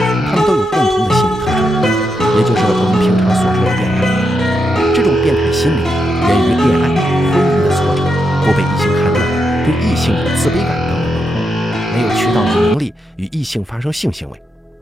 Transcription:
0.00 0.19 B1 medium
0.00 0.10 A4 medium
0.20 0.37 D2 medium
0.36 0.72 G#4 medium
0.72 1.09 F#4 loud
1.10 1.40 B1 medium
1.10 1.44 G#4 loud
1.46 1.83 D2 loud
1.46 1.85 F#4 medium
1.83 2.19 A2 loud
1.83 2.53 B4 medium
2.20 2.55 B1 loud
2.20 2.54 G#4 medium
2.56 4.74 B1 medium
2.56 4.75 F#2 medium
2.56 4.75 B2 medium
2.56 2.90 F#4 loud
2.93 3.03 G#4 medium
3.30 3.68 F#4 medium
3.66 4.00 B4 medium
4.02 4.37 B4 loud
4.39 4.77 A#4 medium
4.76 6.94 E2 medium
4.76 6.94 B2 medium
4.76 6.95 E3 medium
4.76 5.85 G#4 medium
5.85 6.20 E4 medium
6.22 6.56 F#4 medium
6.58 6.95 G#4 medium
6.96 9.14 F#2 medium
6.96 9.14 C#3 medium
6.96 9.15 F#3 medium
6.96 7.32 F#4 medium
7.33 7.67 G#4 medium
7.70 8.04 F#4 medium
8.06 8.41 A#4 medium
8.42 8.76 A#4 medium
8.79 9.14 G#4 medium
9.15 11.33 E2 medium
9.15 11.34 B2 medium
9.15 11.34 E3 medium
9.15 10.25 B4 medium
10.26 11.04 B4 medium
11.35 12.07 A2 medium
11.35 11.73 E3 medium
11.35 11.72 A3 medium
11.73 12.09 E3 medium
11.73 12.10 A3 medium
11.73 12.09 E4 medium
12.08 12.74 A2 medium
12.08 12.46 E3 medium
12.08 12.45 A3 medium
12.08 12.43 F#4 medium
12.45 12.74 E3 medium
12.45 12.74 A3 medium
12.45 12.74 G#4 medium

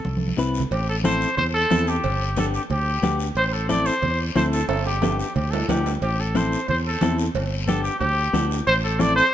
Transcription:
0.00 0.34 A4 medium
0.05 0.32 C2 medium
0.05 high conga medium
0.05 long guiro medium
0.17 high conga medium
0.28 high conga medium
0.38 0.65 C2 medium
0.38 0.61 C4 medium
0.38 0.62 E4 medium
0.38 0.62 B4 medium
0.38 short guiro medium
0.54 short guiro medium
0.60 low conga medium
0.71 1.24 A1 loud
0.71 0.87 G4 medium
0.71 cowbell loud
0.71 high conga soft
0.71 long guiro medium
0.89 0.96 A4 medium
1.04 1.28 C4 medium
1.04 1.28 E4 medium
1.04 1.28 A4 medium
1.04 1.36 C5 medium
1.04 cowbell medium
1.04 high conga medium
1.04 short guiro medium
1.21 short guiro medium
1.37 1.64 E2 medium
1.37 1.45 C5 medium
1.37 cowbell medium
1.37 high conga soft
1.37 low conga medium
1.37 long guiro medium
1.54 1.90 A4 loud
1.70 1.98 E2 loud
1.70 1.94 C4 medium
1.70 1.94 E4 medium
1.70 1.95 A4 medium
1.70 cowbell medium
1.70 high conga medium
1.70 low timbale medium
1.70 short guiro medium
1.87 2.38 G4 medium
1.87 short guiro medium
2.04 2.57 G1 loud
2.04 cowbell loud
2.04 high conga soft
2.04 low conga medium
2.04 long guiro medium
2.37 2.61 B3 medium
2.37 2.61 D4 medium
2.37 2.61 G4 medium
2.37 2.46 A4 medium
2.37 cowbell medium
2.37 high conga medium
2.37 short guiro medium
2.54 2.62 G4 medium
2.54 short guiro medium
2.70 2.97 D2 medium
2.70 3.17 G4 loud
2.70 cowbell medium
2.70 high conga soft
2.70 low conga medium
2.70 long guiro medium
3.02 3.29 D2 medium
3.02 3.27 B3 medium
3.02 3.27 D4 medium
3.02 3.27 G4 medium
3.02 cowbell medium
3.02 high conga medium
3.02 short guiro medium
3.19 short guiro medium
3.35 3.89 A1 loud
3.35 3.42 C5 medium
3.35 cowbell loud
3.35 high conga soft
3.35 long guiro medium
3.47 3.55 C5 medium
3.53 3.69 A4 medium
3.69 3.93 C4 medium
3.69 3.93 E4 medium
3.69 3.93 A4 medium
3.69 3.88 D5 medium
3.69 cowbell medium
3.69 high conga medium
3.69 short guiro medium
3.86 4.20 C5 loud
3.86 short guiro medium
4.02 4.29 E2 medium
4.02 cowbell medium
4.02 high conga soft
4.02 low conga medium
4.02 long guiro medium
4.35 4.62 D2 loud
4.35 4.59 C4 medium
4.35 4.60 E4 medium
4.35 4.60 A4 medium
4.35 4.44 C5 medium
4.35 cowbell medium
4.35 high conga medium
4.35 low timbale medium
4.35 short guiro medium
4.53 4.68 A4 medium
4.53 short guiro medium
4.68 5.22 G1 loud
4.68 4.84 A4 medium
4.68 cowbell loud
4.68 high conga soft
4.68 high timbale medium
4.68 long guiro medium
4.86 5.17 G4 medium
4.86 high timbale medium
5.02 5.26 B3 medium
5.02 5.26 D4 medium
5.02 5.26 G4 medium
5.02 cowbell medium
5.02 high conga medium
5.02 high timbale medium
5.02 short guiro medium
5.19 5.35 G4 medium
5.19 short guiro medium
5.35 5.62 D2 medium
5.35 5.52 G4 medium
5.35 cowbell medium
5.35 high conga soft
5.35 low conga medium
5.35 long guiro medium
5.51 5.68 A4 medium
5.51 low timbale medium
5.69 5.96 D2 medium
5.69 5.92 B3 medium
5.69 5.93 D4 medium
5.69 5.93 G4 medium
5.69 cowbell medium
5.69 high conga medium
5.69 low conga medium
5.69 low timbale loud
5.69 short guiro medium
5.86 low timbale medium
5.86 short guiro medium
6.01 6.55 A1 loud
6.01 6.21 G4 medium
6.01 cowbell medium
6.01 high conga soft
6.01 long guiro medium
6.20 6.38 A4 medium
6.35 6.58 C4 medium
6.35 6.59 E4 medium
6.35 6.59 A4 medium
6.35 6.69 C5 medium
6.35 cowbell medium
6.35 high conga medium
6.35 short guiro medium
6.52 short guiro medium
6.68 6.95 E2 medium
6.68 6.77 C5 medium
6.68 cowbell medium
6.68 high conga soft
6.68 low conga medium
6.68 long guiro medium
6.87 7.17 A4 medium
7.01 7.28 E2 loud
7.01 7.25 C4 medium
7.01 7.25 E4 medium
7.01 7.25 A4 medium
7.01 cowbell medium
7.01 high conga medium
7.01 low timbale medium
7.01 short guiro medium
7.18 short guiro medium
7.35 7.88 G1 loud
7.35 cowbell loud
7.35 high conga soft
7.35 low conga medium
7.35 long guiro medium
7.67 7.91 B3 medium
7.67 7.91 D4 medium
7.67 7.91 G4 medium
7.67 7.83 A4 medium
7.67 cowbell medium
7.67 high conga medium
7.67 short guiro medium
7.83 7.99 G4 medium
7.83 short guiro medium
7.99 8.27 D2 medium
7.99 8.46 G4 medium
7.99 cowbell medium
7.99 high conga soft
7.99 low conga medium
7.99 long guiro medium
8.33 8.60 D2 loud
8.33 8.57 B3 medium
8.33 8.57 D4 medium
8.33 8.57 G4 medium
8.33 cowbell medium
8.33 high conga medium
8.33 low timbale medium
8.33 short guiro medium
8.51 short guiro medium
8.67 9.20 A1 loud
8.67 8.74 C5 loud
8.67 cowbell loud
8.67 high conga soft
8.67 long guiro medium
8.84 9.02 A4 medium
8.99 9.23 C4 medium
8.99 9.23 E4 medium
8.99 9.23 A4 medium
8.99 9.15 D5 loud
8.99 cowbell medium
8.99 high conga medium
8.99 short guiro medium
9.16 9.33 C5 loud
9.16 short guiro medium

